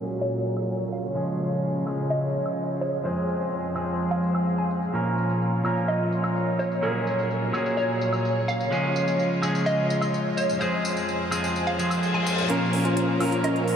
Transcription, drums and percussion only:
0.10 tambourine
0.22 tambourine
0.45 tambourine
0.57 tambourine, high woodblock
0.69 tambourine
0.93 tambourine
1.04 tambourine
1.16 tambourine
1.40 tambourine
1.52 tambourine
1.64 tambourine
1.87 tambourine, high woodblock
1.99 tambourine
2.11 tambourine
2.34 tambourine
2.46 tambourine, high woodblock
2.58 tambourine
2.82 tambourine
2.94 tambourine
3.05 tambourine
3.29 tambourine
3.41 tambourine
3.53 tambourine
3.76 tambourine, high woodblock
3.88 tambourine
4.00 tambourine
4.23 tambourine
4.35 tambourine, high woodblock
4.47 tambourine
4.71 tambourine
4.83 tambourine
4.94 tambourine
5.18 tambourine
5.30 tambourine
5.42 tambourine
5.65 tambourine, high woodblock
5.77 tambourine
5.89 tambourine
6.13 tambourine
6.24 tambourine, high woodblock
6.36 tambourine
6.60 tambourine
6.72 tambourine
6.83 tambourine
7.07 tambourine
7.19 tambourine
7.31 tambourine
7.54 tambourine, high woodblock
7.66 tambourine
7.78 tambourine
8.01 tambourine
8.13 tambourine, high woodblock
8.25 tambourine
8.49 tambourine
8.60 tambourine
8.72 tambourine
8.96 tambourine
9.08 tambourine
9.19 tambourine
9.42 tambourine, high woodblock
9.55 tambourine
9.67 tambourine
9.90 tambourine
10.02 tambourine, high woodblock
10.14 tambourine
10.38 tambourine
10.49 tambourine
10.61 tambourine
10.85 tambourine
10.97 tambourine
11.08 tambourine
11.31 tambourine, high woodblock
11.44 tambourine
11.56 tambourine
11.79 tambourine
11.90 tambourine, high woodblock
12.03 tambourine
12.27 tambourine
12.38 tambourine
12.50 closed hi-hat
12.73 open hi-hat
12.85 closed hi-hat
12.97 closed hi-hat
13.20 open hi-hat, high woodblock
13.32 closed hi-hat
13.44 closed hi-hat
13.56 closed hi-hat
13.68 open hi-hat

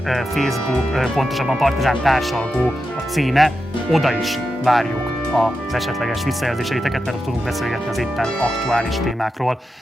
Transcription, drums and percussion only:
0.15 ride
0.30 ride
0.60 snare
0.74 hi-hat pedal, ride
1.04 snare, ride
1.64 hi-hat pedal
1.79 snare
1.93 snare
2.09 kick, crash
2.53 hi-hat pedal, ride
2.84 snare, ride
2.99 ride
3.45 hi-hat pedal, ride
3.74 snare, ride
4.19 snare
4.34 hi-hat pedal, ride
4.64 ride
5.09 kick
5.24 hi-hat pedal, ride
5.54 ride
5.70 ride
6.14 hi-hat pedal, ride
6.45 ride
6.60 snare, ride
6.90 kick
7.05 hi-hat pedal, ride
7.34 kick, crash
7.79 snare
7.95 hi-hat pedal, ride
8.24 ride
8.40 ride
8.85 hi-hat pedal, high tom
9.00 high tom

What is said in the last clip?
Facebook, pontosabban Partizán társalgó a címe, oda is várjuk az esetleges visszajelzéseiteket, mert tudunk beszélgetni az éppen aktuális témákról.